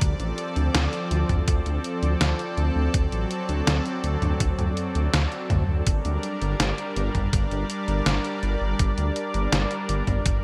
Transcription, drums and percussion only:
0.01 kick, closed hi-hat
0.20 closed hi-hat
0.38 closed hi-hat
0.56 closed hi-hat
0.75 snare, closed hi-hat
0.93 closed hi-hat
1.11 closed hi-hat
1.29 kick, closed hi-hat, mid tom
1.48 kick, closed hi-hat
1.66 closed hi-hat
1.84 closed hi-hat
2.03 closed hi-hat
2.21 snare, closed hi-hat
2.39 closed hi-hat
2.58 closed hi-hat
2.94 kick, closed hi-hat
3.12 closed hi-hat
3.31 closed hi-hat
3.49 closed hi-hat
3.67 snare, closed hi-hat
3.86 closed hi-hat
4.04 closed hi-hat
4.22 closed hi-hat, mid tom
4.40 kick, closed hi-hat
4.59 closed hi-hat, mid tom
4.77 closed hi-hat
4.95 closed hi-hat
5.14 snare, closed hi-hat
5.32 closed hi-hat
5.50 kick, closed hi-hat, mid tom
5.87 kick, closed hi-hat
6.05 closed hi-hat
6.23 closed hi-hat
6.42 closed hi-hat
6.60 snare, closed hi-hat
6.78 closed hi-hat
6.96 closed hi-hat
7.15 kick, closed hi-hat, mid tom
7.33 kick, closed hi-hat
7.51 closed hi-hat
7.70 closed hi-hat
7.88 closed hi-hat
8.06 snare, closed hi-hat
8.25 closed hi-hat
8.43 closed hi-hat
8.79 kick, closed hi-hat
8.98 closed hi-hat
9.16 closed hi-hat
9.34 closed hi-hat
9.52 snare, closed hi-hat
9.71 closed hi-hat
9.89 closed hi-hat
10.07 kick, closed hi-hat, mid tom
10.26 kick, closed hi-hat

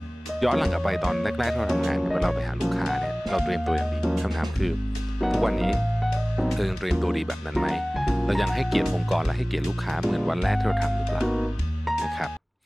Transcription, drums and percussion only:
0.26 hi-hat pedal, ride
0.51 ride
0.65 ride
1.04 kick, ride
1.43 hi-hat pedal, ride
1.69 ride
1.83 hi-hat pedal
2.22 kick, ride
2.61 hi-hat pedal, ride
2.86 ride
3.26 snare
3.38 kick, ride
3.78 ride
4.03 ride
4.17 hi-hat pedal
4.30 snare
4.43 snare
4.56 kick, ride
4.95 hi-hat pedal, ride
5.34 ride
5.73 kick, ride
6.12 ride
6.51 hi-hat pedal, ride
6.77 ride
6.90 kick, ride
7.30 hi-hat pedal, ride
7.55 kick, ride
7.68 ride
8.08 kick, ride
8.47 hi-hat pedal, ride
8.72 ride
8.86 hi-hat pedal, ride
9.11 ride
9.25 kick, ride
9.64 hi-hat pedal, ride
9.89 ride
10.03 ride
10.42 kick, ride
10.81 hi-hat pedal, ride
11.07 ride
11.20 ride
11.59 kick, ride
11.98 hi-hat pedal, ride
12.24 ride

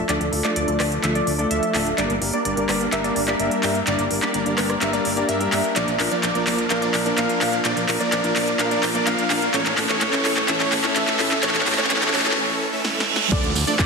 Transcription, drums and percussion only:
0.09 clap, closed hi-hat
0.21 closed hi-hat
0.33 open hi-hat
0.44 clap, closed hi-hat
0.56 closed hi-hat
0.68 closed hi-hat
0.80 cross-stick, clap, open hi-hat
0.92 closed hi-hat
1.04 clap, closed hi-hat
1.15 closed hi-hat
1.27 open hi-hat
1.39 closed hi-hat
1.51 closed hi-hat
1.63 closed hi-hat
1.75 clap, open hi-hat
1.86 closed hi-hat
1.98 clap, closed hi-hat
2.10 closed hi-hat
2.22 open hi-hat
2.33 closed hi-hat
2.45 closed hi-hat
2.57 closed hi-hat
2.69 cross-stick, clap, open hi-hat
2.81 closed hi-hat
2.92 clap, closed hi-hat
3.04 closed hi-hat
3.16 open hi-hat
3.28 clap, closed hi-hat
3.40 closed hi-hat
3.51 closed hi-hat
3.63 clap, open hi-hat
3.75 closed hi-hat
3.87 clap, closed hi-hat
3.99 closed hi-hat
4.11 open hi-hat
4.22 clap
4.34 closed hi-hat
4.46 closed hi-hat
4.58 cross-stick, clap, open hi-hat
4.70 cross-stick, closed hi-hat
4.81 clap, closed hi-hat
4.93 closed hi-hat
5.05 open hi-hat
5.17 closed hi-hat
5.29 closed hi-hat
5.41 closed hi-hat
5.52 clap, open hi-hat
5.64 closed hi-hat
5.76 clap, closed hi-hat
5.88 closed hi-hat
6.00 clap, open hi-hat
6.11 closed hi-hat
6.23 clap, closed hi-hat
6.35 closed hi-hat
6.47 clap, open hi-hat
6.59 closed hi-hat
6.70 clap, closed hi-hat
6.82 closed hi-hat
6.94 clap, open hi-hat
7.06 closed hi-hat
7.18 clap, closed hi-hat
7.29 closed hi-hat
7.41 clap, open hi-hat
7.53 closed hi-hat
7.65 clap, closed hi-hat
7.77 closed hi-hat
7.89 clap, open hi-hat
8.01 closed hi-hat
8.12 clap, closed hi-hat
8.24 closed hi-hat
8.36 clap, open hi-hat
8.48 closed hi-hat
8.59 clap, closed hi-hat
8.71 closed hi-hat
8.83 clap, open hi-hat
8.95 closed hi-hat
9.07 clap, closed hi-hat
9.19 closed hi-hat
9.30 clap, open hi-hat
9.42 closed hi-hat
9.54 clap, closed hi-hat
9.66 clap, closed hi-hat
9.78 clap, open hi-hat
9.89 clap, closed hi-hat
10.01 clap, closed hi-hat
10.13 clap, closed hi-hat
10.25 clap, open hi-hat
10.37 clap, closed hi-hat
10.48 clap, closed hi-hat
10.60 clap, closed hi-hat
10.72 clap, open hi-hat
10.84 clap, closed hi-hat
10.96 clap, closed hi-hat
11.07 clap, closed hi-hat
11.19 clap, open hi-hat
11.31 clap, closed hi-hat
11.43 clap, closed hi-hat
11.49 clap
11.55 clap, closed hi-hat
11.61 clap
11.66 clap, open hi-hat
11.72 clap
11.78 clap, closed hi-hat
11.84 clap
11.90 clap, closed hi-hat
11.96 clap
12.02 clap, closed hi-hat
12.08 clap
12.14 clap, open hi-hat
12.20 clap
12.26 clap, closed hi-hat
12.31 clap
12.85 snare
13.00 snare
13.16 snare
13.32 kick, closed hi-hat, tambourine, crash
13.44 closed hi-hat
13.55 open hi-hat, tambourine
13.67 closed hi-hat, tambourine
13.79 kick, clap, closed hi-hat, tambourine

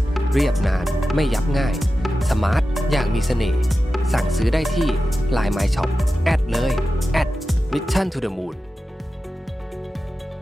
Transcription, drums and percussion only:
0.16 cross-stick
0.32 shaker
0.40 cabasa, low woodblock, shaker
0.55 cabasa
0.64 kick
0.87 cabasa, low woodblock, shaker
1.03 low woodblock, shaker
1.10 cross-stick
1.34 cabasa, shaker
1.74 shaker
1.82 kick, cabasa, shaker
2.05 cross-stick
2.21 kick, low woodblock, shaker
2.29 cabasa, shaker
2.53 kick
2.76 cabasa, low woodblock, shaker
2.93 low woodblock, shaker
3.00 cross-stick
3.24 cabasa, shaker
3.63 shaker
3.71 kick, cabasa, shaker
3.94 cross-stick
4.11 shaker
4.18 cabasa, low woodblock, shaker
4.34 cabasa
4.42 kick
4.65 cabasa, low woodblock, shaker
4.81 low woodblock, shaker
4.89 cross-stick
5.13 cabasa, shaker
5.52 shaker
5.60 kick, cabasa, shaker
5.83 cross-stick
5.99 kick, low woodblock, shaker
6.07 cabasa, shaker
6.31 kick
6.55 cabasa, low woodblock, shaker
6.70 low woodblock, shaker
6.78 cross-stick
7.02 cabasa, shaker
7.18 kick, low woodblock
7.41 shaker
7.49 kick, cabasa, shaker
7.73 cross-stick
7.88 kick, cross-stick, shaker
7.96 cabasa, low woodblock, shaker

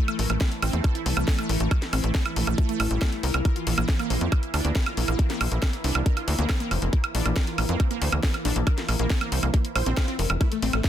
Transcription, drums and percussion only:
0.08 closed hi-hat, high woodblock
0.19 open hi-hat
0.30 closed hi-hat, high woodblock
0.41 kick, snare, closed hi-hat
0.52 closed hi-hat
0.62 open hi-hat, high woodblock
0.73 closed hi-hat
0.84 kick, closed hi-hat, high woodblock
0.95 closed hi-hat
1.06 open hi-hat
1.17 closed hi-hat, high woodblock
1.28 kick, snare, open hi-hat
1.39 closed hi-hat, high woodblock
1.49 open hi-hat
1.60 closed hi-hat
1.71 kick, closed hi-hat, high woodblock
1.82 snare, closed hi-hat
1.93 open hi-hat, high woodblock
2.04 closed hi-hat
2.15 kick, snare, closed hi-hat
2.26 closed hi-hat, high woodblock
2.36 open hi-hat
2.47 closed hi-hat, high woodblock
2.58 kick, closed hi-hat
2.69 closed hi-hat
2.80 open hi-hat, high woodblock
2.91 closed hi-hat
3.02 kick, snare, closed hi-hat, high woodblock
3.12 closed hi-hat
3.23 open hi-hat
3.34 closed hi-hat, high woodblock
3.45 kick, closed hi-hat, high woodblock
3.56 closed hi-hat
3.67 open hi-hat
3.78 closed hi-hat, high woodblock
3.89 kick, snare, closed hi-hat
3.99 closed hi-hat, high woodblock
4.10 open hi-hat
4.21 closed hi-hat
4.32 kick, closed hi-hat, high woodblock
4.43 closed hi-hat
4.54 open hi-hat, high woodblock
4.65 closed hi-hat
4.75 kick, snare, open hi-hat
4.86 closed hi-hat, high woodblock
4.97 open hi-hat
5.08 closed hi-hat, high woodblock
5.19 kick, closed hi-hat
5.30 snare, closed hi-hat
5.41 open hi-hat, high woodblock
5.52 closed hi-hat
5.62 kick, snare, closed hi-hat, high woodblock
5.73 closed hi-hat
5.84 open hi-hat
5.95 closed hi-hat, high woodblock
6.06 kick, closed hi-hat
6.17 closed hi-hat, high woodblock
6.28 open hi-hat
6.39 closed hi-hat
6.49 kick, snare, closed hi-hat, high woodblock
6.60 closed hi-hat
6.71 open hi-hat, high woodblock
6.82 closed hi-hat
6.93 kick, closed hi-hat
7.04 closed hi-hat, high woodblock
7.15 open hi-hat
7.26 closed hi-hat, high woodblock
7.36 kick, snare, closed hi-hat
7.47 closed hi-hat
7.58 open hi-hat, high woodblock
7.69 closed hi-hat
7.80 kick, closed hi-hat, high woodblock
7.91 closed hi-hat
8.02 open hi-hat
8.12 closed hi-hat, high woodblock
8.23 kick, snare, open hi-hat
8.34 closed hi-hat, high woodblock
8.45 open hi-hat
8.56 closed hi-hat
8.67 kick, closed hi-hat, high woodblock
8.78 snare, closed hi-hat
8.89 open hi-hat, high woodblock
8.99 closed hi-hat
9.10 kick, snare, closed hi-hat
9.21 closed hi-hat, high woodblock
9.32 open hi-hat
9.43 closed hi-hat, high woodblock
9.54 kick, closed hi-hat
9.65 closed hi-hat
9.76 open hi-hat, high woodblock
9.86 closed hi-hat
9.97 kick, snare, closed hi-hat, high woodblock
10.08 closed hi-hat
10.19 open hi-hat
10.30 closed hi-hat, high woodblock
10.41 kick, closed hi-hat, high woodblock
10.52 closed hi-hat
10.62 open hi-hat
10.73 closed hi-hat, high woodblock
10.84 kick, snare, closed hi-hat

